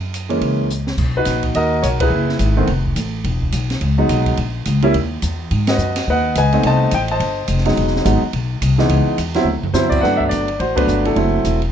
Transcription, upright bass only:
0.00 0.39 F#2 medium
0.41 0.95 C#2 medium
0.98 1.25 B1 medium
1.26 1.53 A#1 medium
1.54 1.82 D#2 medium
1.84 2.09 B1 medium
2.10 2.38 F#1 medium
2.39 2.67 G#1 medium
2.68 2.95 F1 medium
2.96 3.23 A1 medium
3.24 3.51 E1 medium
3.53 3.80 B1 medium
3.81 4.08 C#2 medium
4.09 4.36 B1 medium
4.38 4.65 A#1 medium
4.66 4.93 C#2 medium
4.94 5.21 D#2 medium
5.23 5.50 E2 medium
5.51 5.77 G#2 medium
5.78 6.05 F#2 medium
6.07 6.34 D#2 medium
6.36 6.63 C#2 medium
6.63 6.91 C2 medium
6.92 7.19 A1 medium
7.20 7.47 G1 medium
7.48 7.75 F1 medium
7.77 8.04 E1 medium
8.05 8.21 G#1 medium
8.22 muted upright bass stroke soft
8.33 8.60 B1 medium
8.61 8.89 C2 medium
8.89 9.05 C#2 medium
9.07 muted upright bass stroke soft
9.18 9.44 E2 medium
9.44 9.61 D2 medium
9.63 muted upright bass stroke soft
9.73 10.01 F#2 medium
10.03 10.30 G2 medium
10.31 10.59 G1 medium
10.60 10.87 A1 medium
10.87 11.15 G1 medium
11.16 11.44 F#1 medium
11.45 11.71 E1 medium

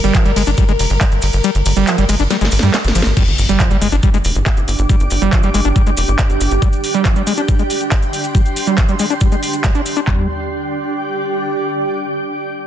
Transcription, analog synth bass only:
0.04 0.11 G1 medium
0.25 0.33 G1 medium
0.36 0.44 G1 loud
0.47 0.55 G1 medium
0.69 0.76 G1 medium
0.79 0.87 F1 loud
0.90 0.98 G1 loud
1.12 1.19 G1 medium
1.23 1.30 G1 loud
1.33 1.41 G1 medium
1.55 1.63 G1 medium
1.66 1.73 G1 loud
1.77 1.84 G1 medium
1.98 2.06 G1 medium
2.09 2.17 G1 loud
2.20 2.27 G1 medium
2.41 2.49 G1 medium
2.52 2.60 G#1 loud
2.63 2.71 G2 loud
2.84 2.92 G1 medium
2.95 3.03 G1 loud
3.06 3.14 G#1 loud
3.28 3.35 G1 medium
3.38 3.46 G1 loud
3.49 3.57 G1 medium
3.71 3.78 G1 medium
3.82 3.89 G1 loud
3.92 4.00 G1 medium
4.14 4.22 G1 medium
4.25 4.32 F1 loud
4.36 4.43 G1 medium
4.57 4.65 G1 medium
4.68 4.76 G1 loud
4.79 4.86 G1 medium
5.00 5.08 G1 medium
5.11 5.19 G1 loud
5.22 5.29 G1 medium
5.43 5.51 G1 medium
5.54 5.62 G1 loud
5.65 5.73 G1 medium
5.87 5.94 G1 medium
5.97 6.05 F1 loud
6.08 6.16 G1 medium
6.30 6.37 G1 medium
6.41 6.48 G1 loud
6.51 6.59 G1 medium
10.07 10.28 G1 loud

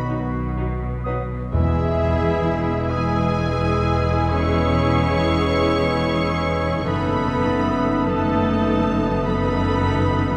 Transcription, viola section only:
0.09 0.17 D#4 soft
0.09 0.17 F#4 soft
0.57 0.65 D#4 soft
0.57 0.65 F#4 soft
1.06 1.15 D#4 soft
1.06 1.14 F#4 soft
1.54 2.86 E4 medium
1.54 2.86 G#4 medium
2.90 6.81 E4 medium
2.90 6.81 G#4 medium
6.84 8.05 D#4 medium
6.84 8.04 A4 medium
8.06 9.23 D#4 medium
8.06 9.23 A4 medium
9.25 10.37 D#4 medium
9.25 10.37 A4 medium

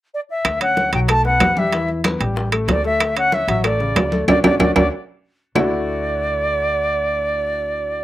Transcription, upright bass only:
0.45 0.89 D2 medium
0.93 1.37 B1 medium
1.41 2.15 E2 medium
2.20 2.65 A1 medium
2.68 3.42 D2 medium
3.48 3.92 A1 medium
3.96 4.26 D2 medium
4.28 4.40 D2 loud
4.44 4.56 D2 medium
4.59 4.72 D2 medium
4.76 4.88 D2 medium
5.55 8.04 D2 medium

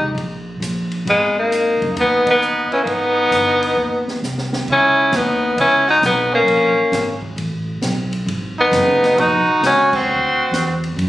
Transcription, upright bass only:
0.01 0.14 C#2 medium
0.15 0.57 A#1 medium
0.60 1.03 A#1 medium
1.05 1.77 G#1 medium
1.81 1.95 F#1 medium
1.96 2.67 D#2 medium
2.71 muted upright bass stroke soft
2.85 3.28 G#1 medium
3.31 3.73 G1 medium
3.76 4.19 D#2 medium
4.22 4.64 C2 medium
4.67 5.11 C#2 medium
5.12 5.56 D#2 loud
5.57 6.01 C#2 medium
6.02 6.46 B1 medium
6.46 6.75 A#1 medium
6.77 muted upright bass stroke soft
6.92 7.36 G#1 loud
7.36 7.81 A1 medium
7.81 8.25 B1 medium
8.26 8.71 G#1 medium
8.72 9.15 F#1 loud
9.16 9.45 A#1 medium
9.45 muted upright bass stroke soft
9.61 10.05 C#2 medium
10.06 10.50 D2 medium
10.51 10.95 E2 medium
10.96 11.09 F#2 medium

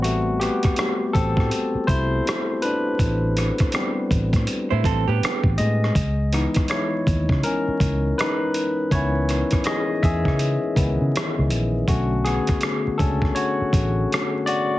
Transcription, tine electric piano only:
0.00 0.73 G3 medium
0.00 0.40 B3 soft
0.00 0.74 C4 medium
0.00 0.41 F#4 medium
0.05 0.38 A3 medium
0.40 1.11 B3 medium
0.40 1.16 G4 medium
1.13 1.85 C4 medium
1.13 1.90 A4 medium
1.87 2.59 E4 medium
1.87 2.64 C5 loud
2.62 3.33 D4 medium
2.62 3.32 B4 medium
3.73 4.81 G3 medium
3.73 4.81 B3 soft
3.73 4.81 C4 medium
5.58 6.66 G#3 medium
5.58 6.73 D#5 medium
6.33 6.85 E3 medium
6.33 6.86 B3 soft
6.33 6.86 D#4 medium
6.70 7.41 E4 medium
6.70 7.40 C#5 medium
7.44 8.15 C#4 medium
7.44 8.20 A#4 medium
8.18 8.89 D#4 medium
8.18 8.94 B4 medium
8.92 10.76 E3 medium
8.92 10.76 B3 soft
8.92 11.85 C#4 medium
8.92 9.63 E4 medium
8.92 9.68 C#5 medium
9.66 10.01 G#4 medium
9.66 10.04 D#5 loud
10.03 11.48 G#4 medium
10.03 11.47 E5 medium
10.77 11.11 D#3 medium
10.77 11.11 E3 soft
10.77 11.11 B3 soft
11.88 12.41 D3 medium
11.88 12.23 A3 medium
11.88 12.41 C#4 medium
11.88 12.26 F#4 medium
12.24 12.96 B3 medium
12.24 13.01 G#4 medium
12.98 13.33 A3 soft
12.98 13.34 C#4 medium
12.98 13.32 D4 soft
12.98 13.37 A4 medium
13.35 14.07 F#4 medium
13.35 14.06 C#5 medium
14.46 14.79 F#4 medium
14.46 14.79 D5 loud

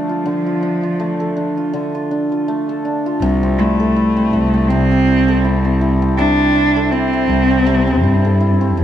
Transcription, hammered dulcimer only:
0.00 0.24 D3 medium
0.00 0.99 A3 medium
0.00 0.92 C4 medium
0.00 0.62 D4 medium
0.00 1.20 A4 medium
0.09 0.46 F4 medium
0.26 1.72 D3 medium
0.46 0.83 F4 medium
0.62 1.36 D4 medium
0.83 1.57 F4 medium
1.00 2.48 A3 medium
1.20 2.69 A4 medium
1.37 2.11 D4 medium
1.57 1.94 F4 medium
1.73 3.27 D3 medium
1.95 2.31 F4 medium
2.11 2.85 D4 medium
2.32 3.06 F4 medium
2.48 8.84 A3 medium
2.69 3.79 A4 medium
2.85 6.58 D4 medium
3.06 3.65 F4 medium
3.22 4.69 C3 medium
3.43 4.16 C4 medium
3.59 3.96 E4 medium
3.80 5.28 A4 medium
3.96 4.33 E4 medium
4.17 4.53 C4 medium
4.33 5.07 E4 medium
4.54 4.91 C4 medium
4.70 6.17 C3 medium
4.91 5.64 C4 medium
5.08 5.44 E4 medium
5.28 6.76 A4 medium
5.44 5.81 E4 medium
5.65 6.02 C4 medium
5.81 6.55 E4 medium
6.02 6.39 C4 medium
6.19 7.65 C3 medium
6.39 7.13 C4 medium
6.55 6.92 E4 medium
6.76 8.24 A4 medium
6.92 7.29 E4 medium
7.13 7.50 C4 medium
7.30 8.03 E4 medium
7.50 7.87 C4 medium
7.67 8.84 C3 medium
7.87 8.60 C4 medium
8.03 8.40 E4 medium
8.25 8.84 A4 medium
8.40 8.77 E4 medium
8.61 8.84 C4 medium
8.77 8.84 E4 medium

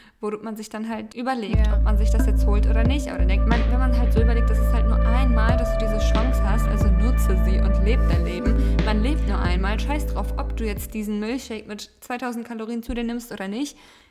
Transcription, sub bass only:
1.53 2.83 A1 loud
3.18 4.14 A1 medium
4.17 5.46 A1 loud
5.49 5.97 E1 medium
6.01 6.45 A1 medium
6.48 6.78 G1 medium
6.81 8.10 A1 loud
8.46 9.42 A1 medium
9.45 10.74 A1 loud
10.76 11.25 E1 medium
11.29 11.42 A1 medium
11.42 11.72 D2 medium
11.75 12.05 C2 medium

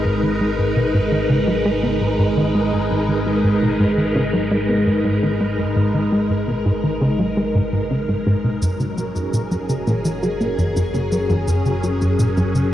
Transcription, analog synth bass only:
0.05 0.20 G#2 medium
0.23 0.33 D#3 medium
0.41 0.51 G#3 medium
0.58 0.73 G#2 medium
0.76 0.86 B2 medium
0.94 1.00 G#2 loud
1.12 1.22 D#3 medium
1.30 1.45 C#3 loud
1.48 1.63 F#3 medium
1.65 1.72 G#3 loud
1.83 1.98 B3 medium
2.01 2.16 G#2 medium
2.19 2.34 G#2 loud
2.37 2.52 D#3 loud
2.55 2.61 G#3 medium
2.73 2.79 G#2 medium
2.91 3.06 G#2 medium
3.09 3.19 D#3 medium
3.26 3.36 G#3 medium
3.44 3.59 G#2 medium
3.62 3.72 B2 medium
3.80 3.86 G#2 loud
3.98 4.08 D#3 medium
4.16 4.31 C#3 loud
4.33 4.48 F#3 medium
4.51 4.57 G#3 loud
4.69 4.84 B3 medium
4.87 5.02 G#2 medium
5.05 5.20 G#2 loud
5.23 5.38 D#3 medium
5.41 5.47 G#3 medium
5.59 5.65 G#2 medium
5.76 5.91 G#2 medium
5.94 6.04 D#3 medium
6.12 6.22 G#3 medium
6.30 6.45 G#2 medium
6.48 6.58 B2 medium
6.66 6.72 G#2 loud
6.84 6.94 D#3 medium
7.01 7.16 C#3 loud
7.19 7.34 F#3 medium
7.37 7.43 G#3 loud
7.55 7.61 G#2 loud
7.73 7.83 G#2 medium
7.91 8.06 C#3 medium
8.09 8.19 G#2 medium
8.27 8.36 G#2 loud
8.44 8.59 B2 medium
8.62 8.77 F#2 medium
8.80 8.90 C#3 medium
8.98 9.08 F#3 medium
9.15 9.31 F#2 medium
9.33 9.43 A#2 medium
9.51 9.57 F#2 loud
9.69 9.79 C#3 medium
9.87 10.02 A#2 loud
10.05 10.20 E3 medium
10.23 10.29 F#3 loud
10.40 10.56 A#3 medium
10.58 10.73 F#2 medium
10.76 10.91 F#2 loud
10.94 11.09 C#3 medium
11.12 11.18 F#3 medium
11.30 11.36 F#2 medium
11.48 11.63 F#2 medium
11.66 11.76 C#3 medium
11.83 11.93 F#3 medium
12.01 12.16 F#2 medium
12.19 12.29 A#2 medium
12.37 12.43 F#2 loud
12.55 12.65 C#3 medium

